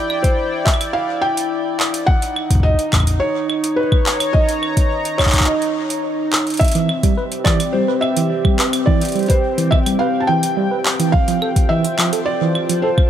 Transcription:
Already playing: analog synth pad E4 D5 G5, felt piano D5
0.10 claves
0.23 felt piano C5, kick, closed hi-hat
0.65 felt piano E5, kick, clap
0.74 claves
0.81 closed hi-hat, claves
0.93 felt piano F5
1.22 felt piano G5
1.37 closed hi-hat
1.80 clap
1.94 closed hi-hat
2.06 analog synth pad D#4, felt piano F#5, kick
2.22 closed hi-hat
2.36 claves
2.51 kick, closed hi-hat
2.55 kick
2.60 felt piano D#5, kick
2.65 kick
2.69 kick
2.74 kick
2.79 closed hi-hat
2.93 kick, clap, claves
2.96 kick
3.00 kick, claves
3.04 kick, closed hi-hat
3.07 kick
3.11 kick
3.14 kick
3.18 felt piano C#5, kick
3.44 analog synth pad C#5
3.50 claves
3.64 closed hi-hat
3.76 felt piano B4
3.92 analog synth pad A#5, kick, claves
4.06 clap
4.20 closed hi-hat, claves
4.33 felt piano D#5, kick
4.49 closed hi-hat
4.63 claves
4.77 kick, closed hi-hat
5.05 closed hi-hat
5.18 felt piano C#5, kick, clap, claves
5.23 kick, clap
5.26 clap
5.30 clap
5.34 kick, clap, closed hi-hat
5.37 kick, clap
5.41 clap
5.44 felt piano D#5, clap
5.62 closed hi-hat
5.90 closed hi-hat
6.33 clap
6.47 closed hi-hat
6.50 closed hi-hat
6.54 closed hi-hat
6.57 analog synth pad C4, felt piano E5, kick, closed hi-hat
6.61 closed hi-hat
6.64 closed hi-hat
6.68 closed hi-hat
6.72 tine electric piano E3, closed hi-hat
6.75 closed hi-hat
6.89 claves
6.94 analog synth pad G4
7.03 tine electric piano G3, kick, closed hi-hat
7.17 tine electric piano B4
7.32 analog synth pad G5, closed hi-hat
7.44 tine electric piano E3, felt piano D5, kick, clap, claves
7.60 closed hi-hat, claves
7.73 tine electric piano G3, felt piano C5
7.88 tine electric piano B4
8.01 felt piano E5, claves
8.17 tine electric piano E3, closed hi-hat
8.45 tine electric piano G3, kick, claves
8.59 tine electric piano B4, clap
8.73 closed hi-hat, claves
8.86 tine electric piano E3, felt piano D5, kick
9.01 closed hi-hat
9.05 closed hi-hat
9.09 closed hi-hat
9.12 closed hi-hat
9.16 tine electric piano G3, closed hi-hat
9.19 closed hi-hat
9.23 closed hi-hat
9.26 felt piano C5, closed hi-hat
9.30 tine electric piano B4, kick, closed hi-hat
9.58 tine electric piano E3, closed hi-hat
9.71 felt piano E5, kick, claves
9.86 tine electric piano G3, closed hi-hat, claves
9.99 tine electric piano B4, felt piano F5
10.20 felt piano A5
10.27 tine electric piano E3, felt piano G5
10.43 closed hi-hat
10.57 tine electric piano G3
10.71 tine electric piano B4
10.85 clap
11.00 tine electric piano E3, closed hi-hat
11.12 analog synth pad F4, felt piano F5, kick
11.28 tine electric piano F3, closed hi-hat
11.35 analog synth pad C5
11.42 tine electric piano A4, claves
11.56 kick, closed hi-hat
11.69 tine electric piano E3, felt piano E5
11.85 closed hi-hat
11.99 tine electric piano F3, clap, claves
12.13 tine electric piano A4, closed hi-hat
12.26 felt piano D5
12.33 analog synth pad A5
12.41 tine electric piano E3
12.55 claves
12.69 tine electric piano F3, closed hi-hat
12.82 tine electric piano A4, felt piano C5
12.98 kick, claves

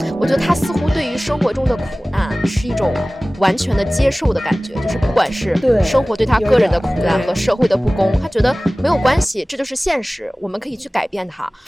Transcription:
Already playing: tonewheel organ F#3 G#3 B3 D4
0.10 muted conga, high conga
0.23 fingered electric bass E3, clean electric guitar D4 F#4 G#4
0.36 fingered electric bass E3, muted clean electric guitar stroke, muted conga, high conga
0.49 fingered electric bass E2, muted clean electric guitar stroke, snare
0.62 clean electric guitar D4 F#4 A#4, snare, high conga
0.75 fingered electric bass F2, clean electric guitar D4 F#4 G#4, snare, low conga
0.88 fingered electric bass F#1, clean electric guitar E4 A#4 D#5, kick, crash, muted conga, low conga
1.02 closed hi-hat
1.14 closed hi-hat, high conga
1.27 fingered electric bass A#1, muted clean electric guitar stroke, closed hi-hat
1.41 muted clean electric guitar stroke, snare
1.53 fingered electric bass F#1, muted clean electric guitar stroke, closed hi-hat
1.66 clean electric guitar E4 A#4 D#5, kick, closed hi-hat, high conga, low conga
1.79 fingered electric bass E1, clean electric guitar E4 A#4 D#5, closed hi-hat
1.91 muted fingered electric bass stroke, muted clean electric guitar stroke, closed hi-hat, muted conga
2.04 fingered electric bass F#1, muted clean electric guitar stroke, closed hi-hat
2.17 kick, closed hi-hat, muted conga, high conga
2.30 fingered electric bass A1, clean electric guitar E4 A#4 D#5, snare, closed hi-hat
2.44 muted clean electric guitar stroke, snare, muted conga, high conga
2.56 muted clean electric guitar stroke, kick, closed hi-hat
2.68 fingered electric bass A#1, clean electric guitar E4 A#4 E5, closed hi-hat, high conga
2.82 fingered electric bass F1, clean electric guitar E4 A#4 D#5, closed hi-hat, low conga
2.95 fingered electric bass F#1, clean electric guitar E4 A#4 D#5, closed hi-hat, low conga
3.09 closed hi-hat
3.21 fingered electric bass F#1, closed hi-hat, muted conga, high conga
3.34 muted clean electric guitar stroke, closed hi-hat
3.46 muted clean electric guitar stroke, muted fingered electric bass stroke, snare, muted conga
3.60 fingered electric bass F#2, muted clean electric guitar stroke, closed hi-hat
3.72 clean electric guitar E4 A#4 D#5, kick, closed hi-hat, high conga, low conga
3.85 fingered electric bass E2, clean electric guitar E4 A#4 D#5, closed hi-hat
3.98 fingered electric bass C#2, muted clean electric guitar stroke, kick, closed hi-hat, muted conga
4.12 muted clean electric guitar stroke, closed hi-hat
4.24 fingered electric bass F#2, kick, closed hi-hat, high conga
4.37 clean electric guitar E4 A#4 D#5, closed hi-hat
4.50 muted clean electric guitar stroke, snare, high conga
4.63 muted clean electric guitar stroke, closed hi-hat
4.75 fingered electric bass C#2, clean electric guitar E4 A#4 E5, closed hi-hat, muted conga, high conga
4.88 fingered electric bass A#1, clean electric guitar E4 A#4 D#5, closed hi-hat, low conga
5.02 fingered electric bass B1, clean electric guitar A4 C#5 D#5, kick, closed hi-hat, muted conga, low conga
5.16 closed hi-hat
5.28 closed hi-hat, muted conga, high conga
5.41 fingered electric bass D#2, muted clean electric guitar stroke, closed hi-hat
5.54 muted clean electric guitar stroke, snare
5.67 fingered electric bass B1, muted clean electric guitar stroke, closed hi-hat
5.79 clean electric guitar A4 C#5 D#5, kick, closed hi-hat, high conga, low conga
5.92 fingered electric bass A1, clean electric guitar A4 C#5 D#5, closed hi-hat
6.06 muted clean electric guitar stroke, muted fingered electric bass stroke, closed hi-hat
6.19 fingered electric bass B1, muted clean electric guitar stroke, closed hi-hat
6.31 kick, closed hi-hat, muted conga, high conga
6.44 fingered electric bass C#2, clean electric guitar A4 C#5 D#5, closed hi-hat
6.57 muted clean electric guitar stroke, snare, muted conga, high conga
6.70 muted clean electric guitar stroke, kick, closed hi-hat
6.82 fingered electric bass D#2, clean electric guitar A4 C#5 F#5, closed hi-hat, high conga
6.96 fingered electric bass A#1, clean electric guitar A4 C#5 D#5, closed hi-hat, low conga
7.09 fingered electric bass B1, clean electric guitar A4 C#5 D#5, closed hi-hat, muted conga, low conga
7.23 closed hi-hat
7.35 fingered electric bass B1, closed hi-hat, muted conga, high conga
7.48 muted clean electric guitar stroke, closed hi-hat
7.61 muted clean electric guitar stroke, muted fingered electric bass stroke, snare, muted conga
7.74 fingered electric bass B2, muted clean electric guitar stroke, closed hi-hat
7.87 clean electric guitar A4 C#5 D#5, kick, closed hi-hat, muted conga, high conga, low conga
8.00 fingered electric bass A2, clean electric guitar A4 C#5 D#5, closed hi-hat
8.13 fingered electric bass F#2, muted clean electric guitar stroke, kick, closed hi-hat, muted conga
8.26 muted clean electric guitar stroke, closed hi-hat
8.39 fingered electric bass B2, kick, closed hi-hat, muted conga, high conga
8.51 clean electric guitar A4 C#5 D#5, snare, closed hi-hat
8.64 muted clean electric guitar stroke, snare, muted conga, high conga
8.77 fingered electric bass F#2, muted clean electric guitar stroke, closed hi-hat
8.90 fingered electric bass B1, clean electric guitar A4 C#5 F#5, open hi-hat, high conga
9.03 fingered electric bass F1, clean electric guitar A4 C#5 D#5, closed hi-hat, low conga
9.16 fingered electric bass F#1, clean electric guitar E4 A#4 D#5, kick, closed hi-hat, muted conga, low conga

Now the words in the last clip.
我觉得他似乎对于生活中的苦难是一种。完全的接受的感觉，就是不管是生活对他个人的苦难和社会的不公，他觉得没有关系，这就是现实，我们可以去改变它。